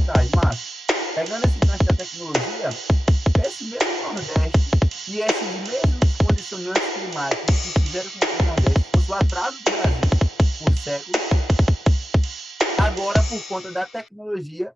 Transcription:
0.15 kick, crash
0.33 kick
0.43 kick
0.52 crash
0.89 snare, crash
1.26 crash
1.44 kick
1.62 kick, crash
1.80 kick
1.90 kick
2.00 crash
2.34 snare, crash
2.71 crash
2.90 kick
3.08 kick, crash
3.26 kick
3.35 kick
3.44 crash
3.80 snare, crash
4.17 crash
4.36 kick
4.54 kick, crash
4.73 kick
4.82 kick
4.91 crash
5.29 snare, crash
5.66 crash
5.84 kick
6.02 kick, crash
6.20 kick
6.29 kick
6.38 crash
6.75 snare, crash
7.13 crash
7.31 snare
7.48 kick, crash
7.76 kick
7.86 crash
8.21 snare, crash
8.40 kick
8.58 kick, crash
8.67 kick
8.76 kick
8.94 kick, crash
9.21 kick
9.30 crash
9.66 snare, crash
9.84 kick
10.03 kick, crash
10.12 kick
10.21 kick
10.40 kick, crash
10.67 kick
10.77 crash
11.14 snare, crash
11.31 kick
11.50 kick, crash
11.59 kick
11.68 kick
11.86 kick, crash
12.14 kick
12.24 crash
12.60 snare, crash
12.79 kick
12.97 crash
13.15 kick, crash

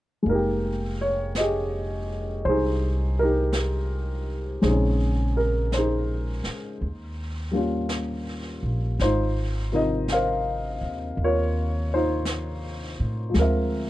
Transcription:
0.23 F1 G#3, brush sweep
0.27 A#3 D#4 A#4
0.32 G4 G5
1.01 C#5
1.35 D#5, brush sweep, snare, hi-hat pedal
1.41 G4 G#4
2.43 C2 C5, brush sweep
2.49 D#4 G#4
3.19 D#4 G4 A#4
3.53 brush sweep, snare, hi-hat pedal
4.62 A#1 C#3 G#3 G#4 C5, brush sweep, snare
4.67 C4 C#4 D#4
5.37 A#4
5.72 C5, brush sweep, snare, hi-hat pedal
5.77 D#4 G#4
6.44 muted upright bass stroke, snare
6.81 D#2, brush sweep
7.51 G3 A#3 C#4
7.57 F4
7.89 brush sweep, snare, hi-hat pedal
8.63 A#1
8.99 G#1 D#4 F4 C5, brush sweep, snare
9.72 C3 F3 D#4 A#4 D#5
10.08 brush sweep, snare, hi-hat pedal
10.12 A#4 C5 F5
10.81 D#2
11.17 D#2, brush sweep
11.24 F4 A#4 C#5
11.94 D#4 F4 C5
12.25 brush sweep, snare, hi-hat pedal
13.00 A2
13.30 F3
13.34 D2 G#3, brush sweep, snare
13.38 C4 F4 A#4 E5

